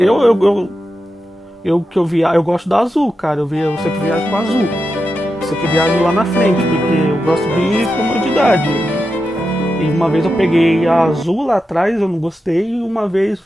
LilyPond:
<<
  \new Staff \with { instrumentName = "Violin" } { \time 4/4 \key g \major \tempo 4 = 128 r1 | r2. r8 g'8 | b'8 d''16 fis''16 e''8. d''16 e''8 d''16 e''16 d''8 c''16 b'16 | e''8 d''16 c''16 b'8 d''16 c''16 b'4 r8 a'8 |
c''8 e''16 g''16 fis''8. e''16 fis''8 e''8 d''8 c''16 b'16 | b'4 a'2~ a'8 r8 | }
  \new Staff \with { instrumentName = "Grand piano" } { \time 4/4 \key g \major <g, d' g' b'>1~ | <g, d' g' b'>1 | g,8 <d' g' b'>4 <d' g' b'>8 d,8 <d' g' b'>4 <d' g' b'>8 | e,8 <e' g' b'>4 <e' g' b'>8 b,8 <e' g' b'>4 <e' g' b'>8 |
c,8 <e' g' c''>4 <e' g' c''>8 c,8 <e' a' c''>4 <e' a' c''>8 | d,8 <d' fis' a'>4 <d' fis' a'>8 a,8 <d' fis' a'>4 <d' fis' a'>8 | }
  \new Staff \with { instrumentName = "Cello" } { \clef bass \time 4/4 \key g \major r1 | r1 | g4 a4 g4 g4~ | g4 fis4 e8 fis8 g4 |
g2 a2 | fis4 fis8 a16 c'16 b8. a16 b8 a16 b16 | }
>>